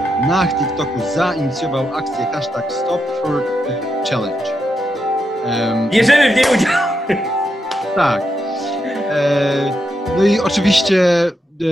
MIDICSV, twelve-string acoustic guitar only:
0, 0, Header, 1, 2, 480
1, 0, Start_track
1, 0, Tempo, 378788
1, 1248, Time_signature, 6, 3, 24, 8
1, 13806, End_track
2, 0, Start_track
2, 0, Title_t, "Twelve-string acoustic guitar"
2, 0, Program_c, 0, 25
2, 68, Note_on_c, 0, 67, 55
2, 86, Note_on_c, 0, 62, 44
2, 93, Note_on_c, 0, 59, 44
2, 290, Note_on_c, 0, 55, 46
2, 295, Note_off_c, 0, 59, 0
2, 297, Note_off_c, 0, 67, 0
2, 306, Note_off_c, 0, 62, 0
2, 310, Note_on_c, 0, 59, 58
2, 320, Note_on_c, 0, 62, 47
2, 324, Note_on_c, 0, 67, 55
2, 507, Note_off_c, 0, 67, 0
2, 519, Note_off_c, 0, 62, 0
2, 521, Note_off_c, 0, 59, 0
2, 522, Note_off_c, 0, 55, 0
2, 522, Note_on_c, 0, 67, 84
2, 534, Note_on_c, 0, 62, 75
2, 536, Note_on_c, 0, 59, 60
2, 547, Note_on_c, 0, 55, 56
2, 780, Note_off_c, 0, 55, 0
2, 792, Note_off_c, 0, 67, 0
2, 795, Note_on_c, 0, 55, 68
2, 798, Note_off_c, 0, 62, 0
2, 799, Note_off_c, 0, 59, 0
2, 813, Note_on_c, 0, 59, 67
2, 817, Note_on_c, 0, 62, 75
2, 832, Note_on_c, 0, 67, 68
2, 1004, Note_off_c, 0, 67, 0
2, 1019, Note_off_c, 0, 62, 0
2, 1019, Note_on_c, 0, 67, 58
2, 1022, Note_off_c, 0, 55, 0
2, 1031, Note_off_c, 0, 59, 0
2, 1034, Note_on_c, 0, 62, 49
2, 1050, Note_on_c, 0, 59, 52
2, 1244, Note_off_c, 0, 59, 0
2, 1247, Note_off_c, 0, 67, 0
2, 1251, Note_on_c, 0, 55, 63
2, 1255, Note_off_c, 0, 62, 0
2, 1260, Note_on_c, 0, 59, 72
2, 1268, Note_on_c, 0, 62, 81
2, 1269, Note_on_c, 0, 67, 83
2, 1494, Note_off_c, 0, 67, 0
2, 1510, Note_on_c, 0, 67, 44
2, 1514, Note_off_c, 0, 62, 0
2, 1518, Note_off_c, 0, 55, 0
2, 1522, Note_off_c, 0, 59, 0
2, 1529, Note_on_c, 0, 62, 40
2, 1537, Note_on_c, 0, 59, 44
2, 1739, Note_off_c, 0, 59, 0
2, 1740, Note_off_c, 0, 67, 0
2, 1743, Note_off_c, 0, 62, 0
2, 1745, Note_on_c, 0, 55, 46
2, 1754, Note_on_c, 0, 59, 56
2, 1758, Note_on_c, 0, 62, 55
2, 1770, Note_on_c, 0, 67, 58
2, 1955, Note_off_c, 0, 67, 0
2, 1963, Note_off_c, 0, 62, 0
2, 1965, Note_off_c, 0, 59, 0
2, 1970, Note_on_c, 0, 67, 60
2, 1971, Note_off_c, 0, 55, 0
2, 1978, Note_on_c, 0, 62, 52
2, 1980, Note_on_c, 0, 59, 59
2, 1988, Note_on_c, 0, 55, 46
2, 2224, Note_off_c, 0, 55, 0
2, 2232, Note_off_c, 0, 59, 0
2, 2238, Note_off_c, 0, 67, 0
2, 2239, Note_on_c, 0, 55, 54
2, 2242, Note_off_c, 0, 62, 0
2, 2247, Note_on_c, 0, 59, 60
2, 2261, Note_on_c, 0, 62, 60
2, 2272, Note_on_c, 0, 67, 59
2, 2448, Note_off_c, 0, 67, 0
2, 2460, Note_off_c, 0, 62, 0
2, 2463, Note_on_c, 0, 67, 50
2, 2466, Note_off_c, 0, 55, 0
2, 2470, Note_off_c, 0, 59, 0
2, 2476, Note_on_c, 0, 62, 49
2, 2490, Note_on_c, 0, 59, 37
2, 2688, Note_off_c, 0, 59, 0
2, 2690, Note_on_c, 0, 53, 62
2, 2692, Note_off_c, 0, 67, 0
2, 2693, Note_on_c, 0, 55, 71
2, 2698, Note_off_c, 0, 62, 0
2, 2705, Note_on_c, 0, 60, 71
2, 2706, Note_on_c, 0, 67, 74
2, 2950, Note_off_c, 0, 67, 0
2, 2959, Note_off_c, 0, 53, 0
2, 2961, Note_off_c, 0, 55, 0
2, 2961, Note_off_c, 0, 60, 0
2, 2965, Note_on_c, 0, 67, 44
2, 2977, Note_on_c, 0, 60, 40
2, 2990, Note_on_c, 0, 55, 43
2, 3183, Note_off_c, 0, 55, 0
2, 3190, Note_off_c, 0, 67, 0
2, 3194, Note_on_c, 0, 53, 47
2, 3195, Note_off_c, 0, 60, 0
2, 3199, Note_on_c, 0, 55, 51
2, 3210, Note_on_c, 0, 60, 50
2, 3222, Note_on_c, 0, 67, 53
2, 3393, Note_off_c, 0, 67, 0
2, 3400, Note_off_c, 0, 60, 0
2, 3405, Note_off_c, 0, 55, 0
2, 3408, Note_on_c, 0, 67, 51
2, 3409, Note_off_c, 0, 53, 0
2, 3416, Note_on_c, 0, 60, 54
2, 3420, Note_on_c, 0, 55, 47
2, 3425, Note_on_c, 0, 53, 52
2, 3651, Note_off_c, 0, 53, 0
2, 3666, Note_off_c, 0, 55, 0
2, 3666, Note_on_c, 0, 53, 68
2, 3672, Note_off_c, 0, 60, 0
2, 3679, Note_off_c, 0, 67, 0
2, 3681, Note_on_c, 0, 55, 53
2, 3687, Note_on_c, 0, 60, 66
2, 3696, Note_on_c, 0, 67, 69
2, 3870, Note_off_c, 0, 67, 0
2, 3885, Note_on_c, 0, 67, 52
2, 3891, Note_off_c, 0, 60, 0
2, 3899, Note_off_c, 0, 55, 0
2, 3901, Note_off_c, 0, 53, 0
2, 3906, Note_on_c, 0, 60, 47
2, 3914, Note_on_c, 0, 55, 45
2, 4100, Note_off_c, 0, 55, 0
2, 4115, Note_on_c, 0, 55, 71
2, 4117, Note_on_c, 0, 59, 71
2, 4121, Note_off_c, 0, 67, 0
2, 4122, Note_off_c, 0, 60, 0
2, 4127, Note_on_c, 0, 62, 75
2, 4136, Note_on_c, 0, 67, 79
2, 4363, Note_off_c, 0, 67, 0
2, 4378, Note_off_c, 0, 62, 0
2, 4378, Note_on_c, 0, 67, 47
2, 4391, Note_off_c, 0, 59, 0
2, 4393, Note_on_c, 0, 62, 52
2, 4394, Note_off_c, 0, 55, 0
2, 4406, Note_on_c, 0, 59, 39
2, 4600, Note_off_c, 0, 59, 0
2, 4606, Note_on_c, 0, 55, 56
2, 4609, Note_off_c, 0, 62, 0
2, 4614, Note_off_c, 0, 67, 0
2, 4616, Note_on_c, 0, 59, 42
2, 4624, Note_on_c, 0, 62, 58
2, 4629, Note_on_c, 0, 67, 49
2, 4820, Note_off_c, 0, 67, 0
2, 4826, Note_off_c, 0, 62, 0
2, 4832, Note_off_c, 0, 59, 0
2, 4835, Note_on_c, 0, 67, 67
2, 4840, Note_off_c, 0, 55, 0
2, 4841, Note_on_c, 0, 62, 63
2, 4847, Note_on_c, 0, 59, 55
2, 4855, Note_on_c, 0, 55, 46
2, 5083, Note_off_c, 0, 55, 0
2, 5093, Note_off_c, 0, 59, 0
2, 5098, Note_on_c, 0, 55, 58
2, 5104, Note_off_c, 0, 62, 0
2, 5108, Note_on_c, 0, 59, 57
2, 5110, Note_off_c, 0, 67, 0
2, 5119, Note_on_c, 0, 62, 60
2, 5125, Note_on_c, 0, 67, 64
2, 5311, Note_off_c, 0, 67, 0
2, 5326, Note_on_c, 0, 67, 49
2, 5331, Note_off_c, 0, 62, 0
2, 5338, Note_off_c, 0, 55, 0
2, 5344, Note_off_c, 0, 59, 0
2, 5346, Note_on_c, 0, 62, 45
2, 5360, Note_on_c, 0, 59, 38
2, 5556, Note_on_c, 0, 53, 62
2, 5562, Note_off_c, 0, 59, 0
2, 5562, Note_off_c, 0, 67, 0
2, 5564, Note_off_c, 0, 62, 0
2, 5567, Note_on_c, 0, 55, 82
2, 5569, Note_on_c, 0, 60, 67
2, 5578, Note_on_c, 0, 67, 73
2, 5810, Note_off_c, 0, 67, 0
2, 5822, Note_off_c, 0, 60, 0
2, 5825, Note_on_c, 0, 67, 51
2, 5834, Note_off_c, 0, 55, 0
2, 5835, Note_off_c, 0, 53, 0
2, 5837, Note_on_c, 0, 60, 39
2, 5849, Note_on_c, 0, 55, 36
2, 6045, Note_off_c, 0, 55, 0
2, 6048, Note_on_c, 0, 53, 42
2, 6049, Note_off_c, 0, 60, 0
2, 6060, Note_on_c, 0, 55, 54
2, 6062, Note_off_c, 0, 67, 0
2, 6064, Note_on_c, 0, 60, 50
2, 6075, Note_on_c, 0, 67, 54
2, 6259, Note_off_c, 0, 67, 0
2, 6273, Note_off_c, 0, 60, 0
2, 6274, Note_on_c, 0, 67, 60
2, 6283, Note_off_c, 0, 55, 0
2, 6287, Note_off_c, 0, 53, 0
2, 6288, Note_on_c, 0, 60, 63
2, 6299, Note_on_c, 0, 55, 49
2, 6301, Note_on_c, 0, 53, 50
2, 6541, Note_off_c, 0, 53, 0
2, 6554, Note_off_c, 0, 55, 0
2, 6554, Note_off_c, 0, 67, 0
2, 6556, Note_on_c, 0, 53, 57
2, 6561, Note_off_c, 0, 60, 0
2, 6569, Note_on_c, 0, 55, 68
2, 6574, Note_on_c, 0, 60, 55
2, 6589, Note_on_c, 0, 67, 61
2, 6774, Note_off_c, 0, 67, 0
2, 6788, Note_off_c, 0, 53, 0
2, 6789, Note_off_c, 0, 60, 0
2, 6790, Note_on_c, 0, 67, 43
2, 6794, Note_off_c, 0, 55, 0
2, 6804, Note_on_c, 0, 60, 48
2, 6818, Note_on_c, 0, 55, 46
2, 7005, Note_off_c, 0, 55, 0
2, 7018, Note_off_c, 0, 67, 0
2, 7020, Note_on_c, 0, 55, 57
2, 7025, Note_off_c, 0, 60, 0
2, 7027, Note_on_c, 0, 59, 72
2, 7030, Note_on_c, 0, 62, 71
2, 7041, Note_on_c, 0, 67, 83
2, 7269, Note_off_c, 0, 67, 0
2, 7281, Note_off_c, 0, 62, 0
2, 7284, Note_on_c, 0, 67, 46
2, 7287, Note_off_c, 0, 55, 0
2, 7291, Note_off_c, 0, 59, 0
2, 7296, Note_on_c, 0, 62, 42
2, 7311, Note_on_c, 0, 59, 37
2, 7500, Note_off_c, 0, 59, 0
2, 7504, Note_on_c, 0, 55, 45
2, 7509, Note_off_c, 0, 62, 0
2, 7512, Note_off_c, 0, 67, 0
2, 7515, Note_on_c, 0, 59, 49
2, 7524, Note_on_c, 0, 62, 58
2, 7534, Note_on_c, 0, 67, 49
2, 7717, Note_off_c, 0, 67, 0
2, 7722, Note_off_c, 0, 62, 0
2, 7731, Note_off_c, 0, 59, 0
2, 7732, Note_on_c, 0, 67, 63
2, 7735, Note_off_c, 0, 55, 0
2, 7737, Note_on_c, 0, 62, 60
2, 7746, Note_on_c, 0, 59, 50
2, 7750, Note_on_c, 0, 55, 43
2, 7981, Note_off_c, 0, 55, 0
2, 7989, Note_off_c, 0, 59, 0
2, 7996, Note_off_c, 0, 62, 0
2, 7996, Note_on_c, 0, 55, 62
2, 8004, Note_off_c, 0, 67, 0
2, 8004, Note_on_c, 0, 59, 61
2, 8011, Note_on_c, 0, 62, 61
2, 8019, Note_on_c, 0, 67, 61
2, 8215, Note_off_c, 0, 67, 0
2, 8228, Note_off_c, 0, 55, 0
2, 8230, Note_on_c, 0, 67, 46
2, 8232, Note_off_c, 0, 59, 0
2, 8236, Note_off_c, 0, 62, 0
2, 8250, Note_on_c, 0, 62, 46
2, 8257, Note_on_c, 0, 59, 46
2, 8457, Note_on_c, 0, 53, 71
2, 8459, Note_off_c, 0, 67, 0
2, 8466, Note_off_c, 0, 59, 0
2, 8468, Note_off_c, 0, 62, 0
2, 8471, Note_on_c, 0, 55, 67
2, 8476, Note_on_c, 0, 60, 64
2, 8480, Note_on_c, 0, 67, 87
2, 8701, Note_off_c, 0, 67, 0
2, 8716, Note_on_c, 0, 67, 44
2, 8718, Note_off_c, 0, 60, 0
2, 8726, Note_off_c, 0, 53, 0
2, 8730, Note_off_c, 0, 55, 0
2, 8733, Note_on_c, 0, 60, 40
2, 8745, Note_on_c, 0, 55, 41
2, 8948, Note_off_c, 0, 67, 0
2, 8950, Note_off_c, 0, 55, 0
2, 8956, Note_on_c, 0, 53, 44
2, 8957, Note_off_c, 0, 60, 0
2, 8965, Note_on_c, 0, 55, 49
2, 8976, Note_on_c, 0, 60, 51
2, 8983, Note_on_c, 0, 67, 57
2, 9161, Note_off_c, 0, 67, 0
2, 9170, Note_off_c, 0, 60, 0
2, 9173, Note_off_c, 0, 55, 0
2, 9176, Note_on_c, 0, 67, 60
2, 9181, Note_off_c, 0, 53, 0
2, 9185, Note_on_c, 0, 60, 68
2, 9188, Note_on_c, 0, 55, 59
2, 9200, Note_on_c, 0, 53, 59
2, 9419, Note_off_c, 0, 53, 0
2, 9426, Note_off_c, 0, 55, 0
2, 9434, Note_on_c, 0, 53, 60
2, 9436, Note_off_c, 0, 60, 0
2, 9441, Note_on_c, 0, 55, 63
2, 9445, Note_off_c, 0, 67, 0
2, 9452, Note_on_c, 0, 60, 66
2, 9460, Note_on_c, 0, 67, 63
2, 9650, Note_off_c, 0, 67, 0
2, 9666, Note_on_c, 0, 67, 56
2, 9667, Note_off_c, 0, 53, 0
2, 9670, Note_off_c, 0, 55, 0
2, 9670, Note_off_c, 0, 60, 0
2, 9685, Note_on_c, 0, 60, 48
2, 9693, Note_on_c, 0, 55, 45
2, 9889, Note_off_c, 0, 55, 0
2, 9896, Note_off_c, 0, 67, 0
2, 9905, Note_off_c, 0, 60, 0
2, 9905, Note_on_c, 0, 55, 79
2, 9914, Note_on_c, 0, 59, 70
2, 9918, Note_on_c, 0, 62, 79
2, 9925, Note_on_c, 0, 67, 81
2, 10139, Note_off_c, 0, 67, 0
2, 10154, Note_on_c, 0, 67, 47
2, 10160, Note_off_c, 0, 62, 0
2, 10169, Note_off_c, 0, 55, 0
2, 10173, Note_off_c, 0, 59, 0
2, 10176, Note_on_c, 0, 62, 41
2, 10186, Note_on_c, 0, 59, 37
2, 10378, Note_off_c, 0, 59, 0
2, 10379, Note_on_c, 0, 55, 50
2, 10386, Note_off_c, 0, 67, 0
2, 10387, Note_off_c, 0, 62, 0
2, 10393, Note_on_c, 0, 59, 52
2, 10403, Note_on_c, 0, 62, 50
2, 10410, Note_on_c, 0, 67, 61
2, 10594, Note_off_c, 0, 67, 0
2, 10602, Note_off_c, 0, 62, 0
2, 10606, Note_off_c, 0, 59, 0
2, 10609, Note_on_c, 0, 67, 55
2, 10612, Note_off_c, 0, 55, 0
2, 10617, Note_on_c, 0, 62, 63
2, 10622, Note_on_c, 0, 59, 53
2, 10631, Note_on_c, 0, 55, 46
2, 10869, Note_off_c, 0, 55, 0
2, 10879, Note_off_c, 0, 59, 0
2, 10880, Note_off_c, 0, 67, 0
2, 10884, Note_off_c, 0, 62, 0
2, 10884, Note_on_c, 0, 55, 53
2, 10894, Note_on_c, 0, 59, 59
2, 10902, Note_on_c, 0, 62, 57
2, 10912, Note_on_c, 0, 67, 69
2, 11087, Note_off_c, 0, 67, 0
2, 11102, Note_off_c, 0, 62, 0
2, 11102, Note_on_c, 0, 67, 54
2, 11110, Note_off_c, 0, 55, 0
2, 11115, Note_off_c, 0, 59, 0
2, 11117, Note_on_c, 0, 62, 45
2, 11129, Note_on_c, 0, 59, 45
2, 11326, Note_off_c, 0, 59, 0
2, 11331, Note_off_c, 0, 62, 0
2, 11332, Note_off_c, 0, 67, 0
2, 11337, Note_on_c, 0, 55, 65
2, 11341, Note_on_c, 0, 59, 85
2, 11346, Note_on_c, 0, 62, 69
2, 11350, Note_on_c, 0, 67, 75
2, 11585, Note_off_c, 0, 67, 0
2, 11595, Note_off_c, 0, 62, 0
2, 11600, Note_on_c, 0, 67, 48
2, 11603, Note_off_c, 0, 55, 0
2, 11605, Note_off_c, 0, 59, 0
2, 11610, Note_on_c, 0, 62, 45
2, 11627, Note_on_c, 0, 59, 41
2, 11812, Note_off_c, 0, 59, 0
2, 11817, Note_on_c, 0, 55, 49
2, 11822, Note_off_c, 0, 62, 0
2, 11827, Note_off_c, 0, 67, 0
2, 11827, Note_on_c, 0, 59, 52
2, 11837, Note_on_c, 0, 62, 51
2, 11847, Note_on_c, 0, 67, 57
2, 12027, Note_off_c, 0, 67, 0
2, 12036, Note_off_c, 0, 62, 0
2, 12042, Note_on_c, 0, 67, 63
2, 12046, Note_off_c, 0, 59, 0
2, 12048, Note_off_c, 0, 55, 0
2, 12051, Note_on_c, 0, 62, 60
2, 12061, Note_on_c, 0, 55, 45
2, 12061, Note_on_c, 0, 59, 64
2, 12282, Note_off_c, 0, 55, 0
2, 12298, Note_off_c, 0, 59, 0
2, 12298, Note_on_c, 0, 55, 60
2, 12305, Note_off_c, 0, 62, 0
2, 12313, Note_on_c, 0, 59, 68
2, 12315, Note_off_c, 0, 67, 0
2, 12320, Note_on_c, 0, 62, 77
2, 12331, Note_on_c, 0, 67, 78
2, 12508, Note_off_c, 0, 67, 0
2, 12523, Note_on_c, 0, 67, 59
2, 12525, Note_off_c, 0, 62, 0
2, 12533, Note_off_c, 0, 59, 0
2, 12535, Note_off_c, 0, 55, 0
2, 12540, Note_on_c, 0, 62, 49
2, 12548, Note_on_c, 0, 59, 50
2, 12734, Note_off_c, 0, 59, 0
2, 12740, Note_off_c, 0, 62, 0
2, 12741, Note_on_c, 0, 55, 77
2, 12747, Note_off_c, 0, 67, 0
2, 12750, Note_on_c, 0, 59, 78
2, 12755, Note_on_c, 0, 62, 67
2, 12762, Note_on_c, 0, 67, 91
2, 13003, Note_off_c, 0, 67, 0
2, 13019, Note_on_c, 0, 67, 51
2, 13020, Note_off_c, 0, 62, 0
2, 13023, Note_off_c, 0, 55, 0
2, 13027, Note_off_c, 0, 59, 0
2, 13035, Note_on_c, 0, 62, 47
2, 13049, Note_on_c, 0, 59, 43
2, 13226, Note_off_c, 0, 59, 0
2, 13230, Note_off_c, 0, 62, 0
2, 13231, Note_on_c, 0, 55, 53
2, 13242, Note_on_c, 0, 59, 56
2, 13244, Note_off_c, 0, 67, 0
2, 13245, Note_on_c, 0, 62, 54
2, 13259, Note_on_c, 0, 67, 57
2, 13447, Note_off_c, 0, 67, 0
2, 13456, Note_off_c, 0, 62, 0
2, 13459, Note_off_c, 0, 59, 0
2, 13462, Note_on_c, 0, 67, 53
2, 13468, Note_off_c, 0, 55, 0
2, 13471, Note_on_c, 0, 62, 58
2, 13475, Note_on_c, 0, 59, 59
2, 13483, Note_on_c, 0, 55, 54
2, 13717, Note_off_c, 0, 55, 0
2, 13728, Note_off_c, 0, 59, 0
2, 13732, Note_on_c, 0, 55, 68
2, 13735, Note_off_c, 0, 62, 0
2, 13741, Note_off_c, 0, 67, 0
2, 13743, Note_on_c, 0, 59, 62
2, 13751, Note_on_c, 0, 62, 65
2, 13762, Note_on_c, 0, 67, 65
2, 13806, Note_off_c, 0, 55, 0
2, 13806, Note_off_c, 0, 59, 0
2, 13806, Note_off_c, 0, 62, 0
2, 13806, Note_off_c, 0, 67, 0
2, 13806, End_track
0, 0, End_of_file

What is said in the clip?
Na TikToku zainicjował akcję hashtag Stop for Challenge. Bierzemy w niej udział. Tak. E, no i oczywiście e,